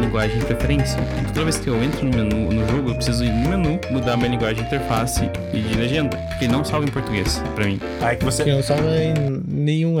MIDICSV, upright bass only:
0, 0, Header, 1, 2, 480
1, 0, Start_track
1, 0, Key_signature, -2, "minor"
1, 0, Tempo, 380711
1, 37, Time_signature, 4, 2, 24, 8
1, 11705, End_track
2, 0, Start_track
2, 0, Title_t, "Upright bass"
2, 0, Program_c, 0, 32
2, 0, Note_on_c, 0, 31, 92
2, 686, Note_off_c, 0, 31, 0
2, 759, Note_on_c, 0, 36, 93
2, 1425, Note_off_c, 0, 36, 0
2, 1479, Note_on_c, 0, 31, 85
2, 2601, Note_off_c, 0, 31, 0
2, 2680, Note_on_c, 0, 38, 92
2, 3346, Note_off_c, 0, 38, 0
2, 3396, Note_on_c, 0, 36, 82
2, 4522, Note_off_c, 0, 36, 0
2, 4592, Note_on_c, 0, 41, 83
2, 5040, Note_off_c, 0, 41, 0
2, 5074, Note_on_c, 0, 36, 62
2, 5298, Note_off_c, 0, 36, 0
2, 5316, Note_on_c, 0, 34, 79
2, 6443, Note_off_c, 0, 34, 0
2, 6508, Note_on_c, 0, 41, 92
2, 7183, Note_off_c, 0, 41, 0
2, 7230, Note_on_c, 0, 40, 87
2, 8360, Note_off_c, 0, 40, 0
2, 8428, Note_on_c, 0, 33, 84
2, 8879, Note_off_c, 0, 33, 0
2, 8914, Note_on_c, 0, 37, 70
2, 9140, Note_off_c, 0, 37, 0
2, 9149, Note_on_c, 0, 38, 81
2, 10278, Note_off_c, 0, 38, 0
2, 10362, Note_on_c, 0, 33, 86
2, 11028, Note_off_c, 0, 33, 0
2, 11073, Note_on_c, 0, 33, 82
2, 11705, Note_off_c, 0, 33, 0
2, 11705, End_track
0, 0, End_of_file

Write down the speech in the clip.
linguagem de preferência. Então toda vez que eu entro no menu no jogo, eu preciso ir no menu, mudar a minha linguagem de interface e de legenda. Porque ele não salva em português, pra mim. Ah, é que você. Não salva em nenhum,